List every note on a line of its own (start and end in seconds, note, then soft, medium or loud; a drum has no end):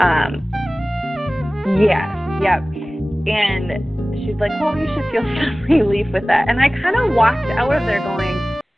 0.02 0.24 A#1 medium
0.02 0.33 D3 medium
0.02 0.34 A#3 medium
0.02 0.34 C4 medium
0.02 0.34 G#4 medium
0.28 0.38 D2 medium
0.41 0.72 A#1 medium
0.53 0.83 D3 medium
0.53 0.83 A#3 medium
0.53 0.83 C4 medium
0.53 0.83 D4 medium
0.53 0.68 G5 loud
0.67 0.80 E5 medium
0.76 0.98 A#1 medium
0.76 1.18 F5 loud
1.02 1.47 D3 medium
1.02 1.47 A#3 medium
1.02 1.47 C4 medium
1.02 1.47 G4 medium
1.14 1.30 D5 medium
1.14 muted fretless electric bass stroke soft
1.26 1.37 G#1 medium
1.26 1.44 C5 medium
1.39 1.60 D2 medium
1.39 1.53 F4 medium
1.52 1.66 G#4 medium
1.64 1.78 C5 medium
1.75 1.96 D#2 medium
1.75 2.06 D#3 medium
1.75 3.47 D#3 medium
1.75 8.61 A#3 medium
1.75 2.06 A#3 medium
1.75 3.47 D4 medium
1.75 2.06 D4 medium
1.75 3.47 G4 medium
1.75 2.06 G4 medium
1.75 1.90 A#4 medium
1.88 2.02 G#4 medium
2.00 2.11 G2 medium
2.00 2.16 G4 medium
2.12 2.44 D#2 medium
2.12 2.29 F4 medium
2.26 2.55 D#3 medium
2.26 2.56 A#3 medium
2.26 2.56 D4 medium
2.26 2.56 F4 medium
2.26 2.39 G4 medium
2.41 2.47 D4 medium
2.50 2.71 D#2 medium
2.75 3.19 D#3 medium
2.75 3.20 A#3 medium
2.75 3.20 D4 medium
2.75 3.20 G4 medium
2.87 muted fretless electric bass stroke soft
2.99 3.10 D2 medium
3.11 3.32 D#2 medium
3.48 3.70 G#1 medium
3.48 3.78 F#3 medium
3.48 5.21 F#3 medium
3.48 3.78 A#3 medium
3.48 3.79 C4 medium
3.48 5.20 C4 medium
3.48 3.79 G#4 medium
3.48 8.61 G#4 medium
3.73 3.84 C2 medium
3.86 4.17 G#1 medium
3.98 4.28 F#3 medium
3.98 4.28 A#3 medium
3.98 4.28 C4 medium
3.98 4.28 G#4 medium
4.23 4.44 G#1 medium
4.47 4.92 F#3 medium
4.47 4.92 A#3 medium
4.47 4.92 C4 medium
4.47 4.92 D4 medium
4.47 4.64 F5 loud
4.60 4.76 D5 medium
4.60 muted fretless electric bass stroke soft
4.72 4.83 F#1 medium
4.72 4.90 D#5 medium
4.85 5.06 G#1 medium
4.85 5.00 D5 medium
4.99 5.12 C5 medium
5.11 5.27 A#4 medium
5.21 5.43 A#1 medium
5.21 8.61 D#3 medium
5.21 5.51 D#3 medium
5.21 5.52 A#3 medium
5.21 8.61 C4 medium
5.21 5.52 C4 medium
5.21 5.52 G#4 medium
5.25 5.35 G#4 medium
5.36 5.43 D#4 medium
5.47 5.57 D#2 medium
5.59 5.90 A#1 medium
5.70 6.00 D#3 medium
5.70 6.01 A#3 medium
5.70 6.01 C4 medium
5.70 6.01 G#4 medium
5.96 6.17 A#1 medium
6.22 6.65 D#3 medium
6.22 6.66 A#3 medium
6.22 6.66 C4 medium
6.22 6.66 G#4 medium
6.33 muted fretless electric bass stroke soft
6.45 6.56 G#1 medium
6.58 6.79 A#1 medium
6.84 6.96 D#4 medium
6.94 7.15 A#1 medium
6.94 7.25 D#3 medium
6.94 7.25 A#3 medium
6.94 7.25 C4 medium
6.94 7.10 G#4 medium
6.94 7.25 G#4 medium
7.08 7.23 C5 medium
7.19 7.30 D#2 medium
7.19 7.35 D5 medium
7.32 7.63 A#1 medium
7.32 7.45 D#5 loud
7.44 7.73 D#3 medium
7.44 7.73 A#3 medium
7.44 7.74 C4 medium
7.44 7.74 G#4 medium
7.44 7.60 C5 loud
7.59 7.69 A4 medium
7.69 7.90 A#1 medium
7.69 8.16 F3 medium
7.69 8.15 F4 loud
7.93 8.38 D#3 medium
7.93 8.38 A#3 medium
7.93 8.38 C4 medium
7.93 8.38 F4 medium
8.07 muted fretless electric bass stroke soft
8.18 8.28 G#1 medium
8.18 8.61 D4 medium
8.18 8.61 D5 loud
8.30 8.51 A#1 medium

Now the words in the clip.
Um yes, yep. And she's like, "Well, you should feel some relief with that." And I kind of walked out of there going,